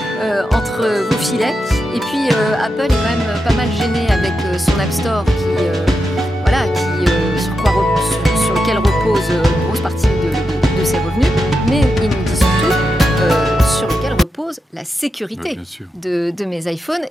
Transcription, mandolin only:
0.00 0.52 A5 medium
0.53 0.80 F#5 medium
0.82 1.12 E5 medium
1.13 1.41 F#5 medium
1.41 1.72 E5 medium
1.71 2.56 D5 medium
2.02 2.32 A5 medium
2.32 2.92 F#5 medium
2.92 3.83 E5 medium
3.81 4.08 F#5 medium
4.11 4.95 G#5 medium
6.76 7.06 F#5 medium
7.06 7.58 A5 medium
7.58 7.65 C#6 medium
7.66 8.25 B5 medium
8.25 8.55 C#6 loud
8.56 8.86 C#6 medium
8.87 9.16 B5 loud
9.16 9.71 A5 medium
12.41 12.62 A5 medium
12.63 12.70 E5 medium
12.70 13.00 F#5 medium
13.01 13.16 G#5 medium
13.17 13.32 F#5 medium
13.31 13.86 E5 medium

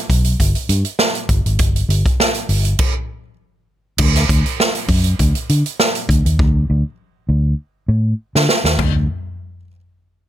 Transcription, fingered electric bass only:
0.10 0.34 B1 medium
0.40 0.53 G1 loud
0.69 0.82 G2 loud
1.29 1.42 G1 loud
1.46 1.60 G#1 medium
1.60 1.84 G1 loud
1.89 2.02 G1 loud
2.49 2.73 G1 loud
3.99 4.23 D2 loud
4.29 4.42 D2 medium
4.88 5.13 F#2 medium
5.19 5.32 D2 loud
5.50 5.62 D3 medium
6.09 6.22 D2 medium
6.25 6.36 D#2 medium
6.39 6.63 D2 loud
6.70 6.82 D2 loud
7.29 7.53 D2 loud
7.88 8.13 A2 loud
8.35 8.46 D3 medium
8.64 8.76 D#2 medium
8.79 9.06 D2 loud

